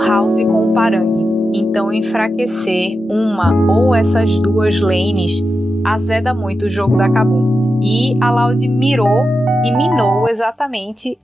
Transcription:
Already playing: E4 C#5 D#5
0.06 A3 F#4
0.48 F#3 A3 E4
3.43 F#2 A3 C#4
3.49 E4 G#4
6.87 B2 A3
6.91 C#4 D#4 F#4
9.06 D#5
9.47 F#5
9.75 A5
9.92 B5

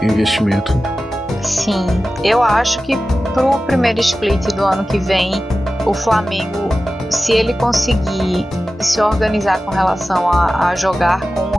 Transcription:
0.08 E2 A3 C#4 E4 G#4 A4 C#5 E5 G#5, pandeiro, tamborim, shaker, surdo
0.24 C#5 E5 G#5, pandeiro, shaker, surdo
0.37 muted cavaquinho stroke, pandeiro, tamborim
0.51 C#4 E4 G#4 C#5 E5 G#5, pandeiro, tamborim, shaker, surdo
0.69 G#1 E3, pandeiro, shaker, surdo
0.84 C#5 E5 G#5, pandeiro, tamborim, shaker
0.97 C#4 E4 G#4 A4 C#5 E5 G#5, pandeiro, tamborim
1.11 C#5 E5 G#5, pandeiro, shaker, surdo
1.29 G1 G3 D4 F4 G4 A#4 D5 F5, pandeiro, shaker, surdo
1.44 muted cavaquinho stroke, pandeiro, tamborim, shaker
1.57 G4 A#4 D5 F5, pandeiro, tamborim
1.71 D4 F4 A#4 D5 F5, pandeiro, shaker, surdo
1.88 G1 D3 G4 A#4 D5 F5, pandeiro, tamborim, shaker, surdo
2.04 A#4 D5 F5, pandeiro, tamborim, shaker
2.17 D4 F4 A#4, pandeiro
2.31 A#4 D5 F5, pandeiro, tamborim, shaker
2.48 C2 C3 G3 A#3 E4 A#4 C5 E5, pandeiro, tamborim, shaker, surdo
2.64 A#4 C5 E5, pandeiro, shaker, surdo
2.78 muted cavaquinho stroke, pandeiro, tamborim, shaker
2.92 G3 A#3 E4 A#4 C5 E5, pandeiro, tamborim, shaker, surdo
3.09 E2 G2, pandeiro, shaker, surdo
3.25 A#4 C5 E5, pandeiro, tamborim, shaker
3.38 G3 A#3 E4 A#4 C5 E5, pandeiro, tamborim, shaker, surdo
3.52 A#4 C5 E5, pandeiro, shaker, surdo
3.69 F2 F3 C4 D4 A4 D5 F5, pandeiro, shaker, surdo
3.85 muted cavaquinho stroke, pandeiro, tamborim, shaker
3.98 D4 A4 D5 F5, pandeiro, tamborim, shaker
4.12 C4 D4 A4 D5 F5, pandeiro, shaker, surdo
4.30 F2 C3 D4 A4 D5 F5, pandeiro, tamborim, shaker, surdo
4.45 A4 D5 F5, pandeiro, tamborim, shaker
4.58 C4 D4 A4, pandeiro
4.72 A4 D5 F5, pandeiro, tamborim, shaker
4.90 C2 F3 C4 D4 A4 D5 F5, pandeiro, tamborim, shaker, surdo
5.06 A4 D5 F5, pandeiro, shaker, surdo
5.19 muted cavaquinho stroke, pandeiro, tamborim, shaker
5.33 C4 D4 A4 D5 F5, pandeiro, tamborim, shaker, surdo
5.50 C2 C3, pandeiro, shaker, surdo
5.66 A4 D5 F5, pandeiro, tamborim, shaker
5.79 C4 D4 A4 D5 F5, pandeiro, tamborim, shaker, surdo
5.93 A4 D5 F5, pandeiro, shaker, surdo
6.10 F2 F3 C4 D4 A4 D5 F5, pandeiro, shaker, surdo
6.27 muted cavaquinho stroke, pandeiro, tamborim, shaker
6.39 D4 A4 D5 F5, pandeiro, tamborim, shaker
6.53 C4 D4 A4 D5 F5, pandeiro, shaker, surdo
6.70 F2 C3 D4 A4 D5 F5, pandeiro, tamborim, shaker, surdo
6.86 A4 D5 F5, pandeiro, tamborim, shaker
7.00 C4 D4 A4, pandeiro
7.13 A4 D5 F5, pandeiro, tamborim, shaker
7.30 C2 F3 C4 D4 A4 D5 F5, pandeiro, tamborim, shaker, surdo
7.46 A4 D5 F5, pandeiro, shaker, surdo
7.60 C2, muted cavaquinho stroke, pandeiro, tamborim, shaker
7.74 C4 D4 A4 D5 F5, pandeiro, tamborim, shaker, surdo
7.91 D2 C3, pandeiro, shaker, surdo
8.07 A4 D5 F5, pandeiro, tamborim, shaker
8.20 E2 C4 D4 A4 D5 F5, pandeiro, tamborim, surdo
8.34 A4 D5 F5, pandeiro, shaker, surdo
8.51 F2 F3 C4 D4 A4 D5 F5, pandeiro, shaker, surdo
8.68 muted cavaquinho stroke, pandeiro, tamborim, shaker
8.80 D4 A4 D5 F5, pandeiro, tamborim
8.95 C4 D4 A4 D5 F5, pandeiro, shaker, surdo
9.12 F2 C3 D4 A4 D5 F5, pandeiro, tamborim, shaker, surdo
9.28 A4 D5 F5, pandeiro, tamborim, shaker
9.41 C4 D4 A4, pandeiro
9.55 A4 D5 F5, pandeiro, tamborim, shaker
9.72 C2 F3 C4 D4 A4 D5 F5, pandeiro, tamborim, shaker, surdo
9.88 A4 D5 F5, pandeiro, shaker, surdo
10.01 muted cavaquinho stroke, pandeiro, tamborim
10.15 C4 D4 A4 D5 F5, pandeiro, tamborim, shaker, surdo
10.33 D2 C3, pandeiro, shaker, surdo
10.48 A4 D5 F5, pandeiro, tamborim, shaker
10.61 C4 D4 A4 D5 F5, pandeiro, tamborim, surdo
10.75 A4 D5 F5, pandeiro, shaker, surdo
10.93 C2 C3 A#3 D#4 G4 A#4 C5 D#5, pandeiro, shaker, surdo
11.09 muted cavaquinho stroke, pandeiro, tamborim, shaker
11.22 A#3 D#4 G4 A#4 C5 D#5, pandeiro, tamborim
11.36 A#4 C5 D#5, pandeiro, shaker, surdo
11.53 D#4

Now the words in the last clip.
investimento. Sim, eu acho que pro primeiro split do ano que vem, o Flamengo, se ele conseguir se organizar com relação a, a jogar com o